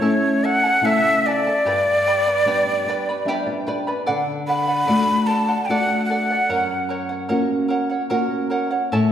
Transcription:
Already playing: C#5
0.01 A3 C#4 E4 A4 C#5 E5 A5
0.44 E4 A4 E5 F#5 A5
0.64 E4 A4 A5
0.81 C#3 A3 E4 E5
0.85 E4 A4 C#5 E5 A5
1.26 E4 A4 D5 E5 A5
1.47 E4 A4 A5
1.65 G2 G4 B4 D5 G5 B5
2.06 B4 D5 G5 B5
2.27 B4 D5 B5
2.45 G3 B3 D4 G4 B4 D5 G5 B5
2.85 B4 D5 G5
2.90 B5
3.09 B4 D5 B5
3.25 G3 B3 D4 G4 B4 D5 E5 G5 B5
3.47 D5
3.67 B4 D5 G5 B5
3.87 B4 D5 B5
4.06 D3 A4 D5 F#5
4.47 A4 D5 F#5 B5
4.68 D5 F#5
4.87 A3 D4 F#4 A4 D5 F#5
5.27 A4 D5 F#5 A5
5.48 D5 F#5
5.65 A3 G5
5.69 D4 F#4 A4 D5 F#5
6.05 F#5
6.10 A4 D5 F#5
6.30 D5 F#5
6.49 F#2 A#4 C#5 F#5
6.89 A#4 C#5 F#5
7.09 C#5 F#5
7.29 A#3 C#4 F#4 A#4 C#5 F#5
7.68 A#4 C#5 F#5
7.90 C#5 F#5
8.10 A#3 C#4 F#4 A#4 C#5 F#5
8.50 A#4 C#5 F#5
8.71 C#5 F#5
8.92 A2 E4 A4 C#5 E5 A5

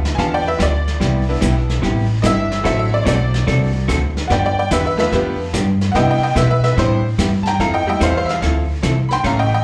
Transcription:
Already playing: D2 A3 B3 F4
0.05 snare
0.15 E2 D3 F3 B3 D4 G4 F5 G#5, brush sweep, kick, snare
0.20 A5
0.34 D5 G5
0.47 B4 E5
0.58 D2 D3 F3 B3 D4 G4, kick, snare, hi-hat pedal
0.63 D5
0.88 snare
1.00 C2 C3 G3 B3 E4 G4, brush sweep, kick, snare
1.29 B3 D4 E4
1.41 B1 C3 G3 B3 E4 G4, kick, snare, hi-hat pedal
1.69 snare
1.82 A1 C3 G3 B3 E4 G4, brush sweep, kick, snare
2.22 G1 C3 G3 B3 D4 E4 G4 D#5, kick, snare, hi-hat pedal
2.26 E5
2.52 snare
2.64 A1 D3 F#3 A3 C4 E4 F#4 A4 E5, brush sweep, kick, snare
2.79 E5
2.94 D5
3.03 B1 D3 A3 C4 F#4 A4 C#5, kick, snare, hi-hat pedal
3.08 D5
3.34 snare
3.47 C2 D3 A3 C4 F#4 A4, brush sweep, kick, snare
3.88 D2 D3 A3 C4 F#4 A4, kick, snare, hi-hat pedal
4.17 snare
4.28 G2 D3 F3 B3 D4 G4 F#5, brush sweep, kick, snare
4.32 D5 G5
4.46 D5 G5
4.59 D5 G5
4.71 E2 D3 F3 B3 D4 G4 B4 E5, kick, snare, hi-hat pedal
4.86 B4 E5
4.97 A3 B3 F4 B4 E5, snare
5.12 F2 D3 F3 B3 D4 G4 B4, brush sweep, kick, snare
5.53 G2 D3 F3 B3 D4 G4, kick, snare, hi-hat pedal
5.81 snare
5.92 C3 B3 D4 E4 D#5 F#5, brush sweep, kick, snare
5.96 G3 B3 E4 G4 G5
6.11 D#5 G5
6.23 D#5 G5
6.35 B2 C3 G3 B3 E4 G4 B4 E5, kick, snare, hi-hat pedal
6.50 B4 E5
6.64 B4 E5, snare
6.77 A2 C3 G3 B3 D4 E4 G4 C5, brush sweep, kick, snare
7.18 G2 C3 G3 B3 E4 G4, kick, snare, hi-hat pedal
7.43 A5, snare
7.47 G5 A#5
7.59 F2 F3 C4 E4 A4 F5 A#5, brush sweep, kick, snare
7.74 D#5 G5
7.87 G3 A3 E4 D#5 G5
8.00 E2 F3 C4 E4 A4 C5 F5, kick, snare, hi-hat pedal
8.17 C5 F5
8.26 E5, snare
8.31 F5
8.42 D2 F3 C4 E4 A4, brush sweep, kick, snare
8.83 C2 F3 C4 E4 A4, kick, snare, hi-hat pedal
9.09 G5 B5, snare
9.13 C6
9.24 A1 C#3 E3 A3 C#4 A4 F5 A#5, brush sweep, kick, snare
9.39 D#5 G5
9.54 D#5 G5

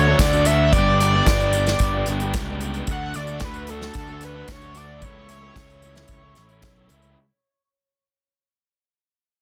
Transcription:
Already playing: D2 D3 A4 C#5 D5 F#5
0.07 A3 D4 F#4
0.19 D2 D3 A3 D4 F#4 D5, kick, snare, closed hi-hat, tambourine
0.33 A3 D4 F#4, closed hi-hat
0.45 D3 A3 D4 F#4 E5, closed hi-hat, tambourine
0.72 G1 G2 D3 G3 B3 D4 G4 B4 D5 G5, kick, closed hi-hat
1.00 G3 B3 D4 G4 D5, closed hi-hat, tambourine
1.14 G3 B3 D4 G4
1.26 G1 G2 D3 G3 B3 D4 G4, kick, snare, closed hi-hat, tambourine
1.40 closed hi-hat
1.53 G3 B3 D4, closed hi-hat, tambourine
1.57 G4
1.66 G3 B3 D4 G4, snare, closed hi-hat
1.79 G1, kick, closed hi-hat, tambourine
1.94 G3 B3 D4 G4
2.06 G1 G3 B3 D4, closed hi-hat, tambourine
2.10 G4
2.20 G3 B3 D4 G4, closed hi-hat
2.34 C#2 G2 D3 G3 B3 D4 G4, kick, snare, closed hi-hat, tambourine
2.48 G3 B3 D4 G4
2.61 G3 B3 D4, closed hi-hat
2.65 G4
2.74 closed hi-hat
2.86 D2 D3 A4 D5 F#5, kick, closed hi-hat
2.90 A3 D4 F#4 F#5
3.14 D2 D3 A3 D4 D5, closed hi-hat, tambourine
3.19 F#4
3.27 D4 F#4, closed hi-hat
3.32 A3
3.40 D2 D3 A3 D4, kick, snare, closed hi-hat, tambourine
3.44 F#4 B4
3.54 closed hi-hat
3.67 D3 A3 D4 A4, closed hi-hat, tambourine
3.72 F#4
3.82 D4 F#4, snare
3.86 A3
3.94 D2, kick, closed hi-hat, tambourine
3.98 A4
4.07 A3 D4 F#4, closed hi-hat
4.21 D3 A3 D4 F#4 B4, closed hi-hat, tambourine
4.34 A3 D4 F#4
4.48 D2 D3 A3 D4 F#4, kick, snare, closed hi-hat, tambourine
4.52 C#5
4.59 A3 D4 F#4, closed hi-hat
4.73 D3 A3 D4 F#4, closed hi-hat
4.77 D5, tambourine
5.00 C#2 C#3 E3 A3 C#4 E4 C#5 E5, kick, closed hi-hat, tambourine
5.27 E3 A3 C#4 E4 C#5, closed hi-hat
5.31 tambourine
5.41 A3 C#4 E4
5.53 C#2 C#3 E3 A3 C#4 E4, kick, snare, closed hi-hat, tambourine
5.70 closed hi-hat
5.81 E3 A3 C#4 E4, closed hi-hat
5.94 A3 C#4 E4, snare, closed hi-hat
6.08 C#2, kick, closed hi-hat, tambourine
6.22 A3 C#4 E4
6.35 A1 E3 A3 C#4 E4, snare, closed hi-hat, tambourine
6.49 A3 C#4 E4, closed hi-hat
6.61 B1 C#3 E3 A3 C#4 E4, kick, snare, closed hi-hat, tambourine
6.76 A3 C#4 E4
6.88 C#2 E3 A3 C#4 E4, closed hi-hat, tambourine
7.02 closed hi-hat

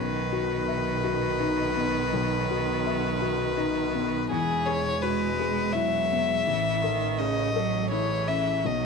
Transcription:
Already playing: B1 D#3 B4
0.32 F#4
0.68 E5
1.04 F#4
1.40 D#4
1.76 B3
2.13 B1
2.51 F#4
2.86 E5
3.22 F#4
3.57 D#4
3.94 B3
4.30 E1 E2 E3 G#4
4.66 G#4 C#5
5.02 G#3 F#4 B4
5.39 G#4
5.72 F#3 E4 E5
6.11 B3
6.46 A1 E3
6.82 D#3 A4
7.17 C#3 G#4 D#5
7.54 F#3 A4
7.91 E3 E4 C#5
8.28 C#4 E5
8.65 B1 F#3 D#5

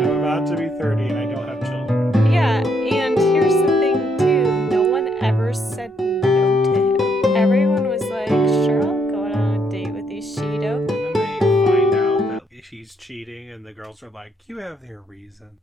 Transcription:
Already playing: F#4
0.04 D3 D4
0.57 muted steel-string acoustic guitar stroke
0.82 A2
1.09 D4
1.36 D4
1.61 C3
1.88 B2
2.13 A2 A3 C4 E4 B4
2.64 B4, muted steel-string acoustic guitar stroke
2.91 A4
3.16 E3 G4
3.41 F#4
3.68 E4, muted steel-string acoustic guitar stroke
3.94 C4
4.19 D3 F#4
4.45 A4
4.70 F#4, muted steel-string acoustic guitar stroke
5.21 A2
5.72 muted steel-string acoustic guitar stroke
5.99 F#4
6.22 C3 G4
6.75 muted steel-string acoustic guitar stroke
6.99 B4
7.24 G3 C5
7.77 muted steel-string acoustic guitar stroke
8.01 B4
8.27 D3 A3 D4 A4
8.31 F#4
8.82 muted steel-string acoustic guitar stroke
9.34 A2
9.85 muted steel-string acoustic guitar stroke
10.37 D3 A4
10.88 B4, muted steel-string acoustic guitar stroke
11.15 A4
11.40 A2 G4
11.66 F#4
11.92 E4, muted steel-string acoustic guitar stroke
12.19 A3

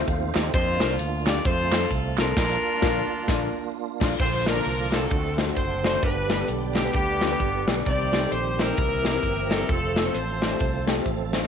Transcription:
Already playing: A3 C4 D#4 F4 C5
0.08 D#2 A4 F5, kick, closed hi-hat
0.35 D#2 G4 D#5, snare, clap, closed hi-hat
0.54 F2 A#3 D4 F4 C5, kick, closed hi-hat
0.80 C2 D4 F4 A#4, snare, clap, closed hi-hat
0.99 D2, closed hi-hat
1.26 D4 F4 G4 D5, snare, clap, closed hi-hat
1.45 F2 G#3 C4 F4 A4 C5, kick, closed hi-hat
1.52 A3
1.71 C4 F4 A4, snare, clap, closed hi-hat
1.91 C2, kick, closed hi-hat
2.17 C4 D4 F4 A4 A#4, snare, clap, closed hi-hat
2.36 A#1 A#3 D4 F4, kick, snare, crash
2.81 A#1 D4 F4 A#4, kick, snare
3.27 A#1 D4 F4, kick, snare
4.00 A#1 D4 F4, kick, snare, crash
4.19 A#1 A#2 D3 F3 A#3 F4 C5 D5 F5 A#5 D6, kick, crash
4.46 A#3 D4 F4 A#4 D5, snare, closed hi-hat
4.55 A#3 D4 F4 A#4
4.65 C2, closed hi-hat
4.92 A#3 C4 D4 F4 F#4 A4 C5, snare, closed hi-hat
5.01 A#3 D4 F4 A4
5.11 D2 D3 A3 C4 F#4 D5 F#5 A5 C6, kick, closed hi-hat
5.37 A3 D4 F#4 C5, snare, closed hi-hat
5.46 A3 D4 F#4 A4
5.57 F#1 C5, kick, closed hi-hat
5.83 A3 D4 F#4 C5 D5, snare, closed hi-hat
5.93 A3 D4 F#4 C5
6.02 G1 G2 D3 G3 B3 D4 G4 B4 G5 B5, kick, closed hi-hat
6.29 G3 B3 D4 B4, snare, closed hi-hat
6.39 G3 B3 D4 A4
6.48 B1, closed hi-hat
6.75 G3 B3 D4 G4 D5, snare, closed hi-hat
6.84 G3 B3 D4 B4
6.93 D2 B3 D4 G4, kick, closed hi-hat
7.21 G3 B3 D4 F4, snare, closed hi-hat
7.30 G3 B3 D4 B4
7.40 G1, kick, closed hi-hat
7.67 B1 G3 B3 D4 G4, snare, closed hi-hat
7.76 G3 B3 D4 D5
7.86 C2 C3 D#3 G3 C4 D#4 G4 C5 D5 C6, kick, closed hi-hat
8.12 G3 C4 D#4 C5, snare, closed hi-hat
8.22 G3 C4 D#4 A4
8.32 A#1 C5, closed hi-hat
8.59 G3 C4 D#4 E4 G4 A#4, snare, closed hi-hat
8.68 G3 C4 D#4 G4
8.77 C2 C3 E3 A#3 C4 A#4 C5 E5 A#5, kick, closed hi-hat
9.04 G3 C4 E4 A#4, snare, closed hi-hat
9.13 G3 C4 E4 A#4
9.23 G1, kick, closed hi-hat
9.50 G3 C4 E4 A4, snare, closed hi-hat
9.59 G3 C4 E4 A#4
9.69 F1 F3 A3 C4 F4 G#4 A4 C5 F5 A5, kick, closed hi-hat
9.75 A4
9.96 A3 C4 F4 C5, snare, closed hi-hat
10.05 A3 C4 F4 C5
10.14 A1 F4 A4 C5, closed hi-hat
10.41 A3 C4 F4 D5, snare, closed hi-hat
10.50 A3 C4 F4 G4
10.60 C2, kick, closed hi-hat
10.87 A3 C4 F4 G4, snare, closed hi-hat
10.96 A3 C4 F4 G4
11.06 A1, kick, closed hi-hat
11.33 A3 C4 F4 C5, snare, closed hi-hat
11.42 A3 C4 F4 D#5

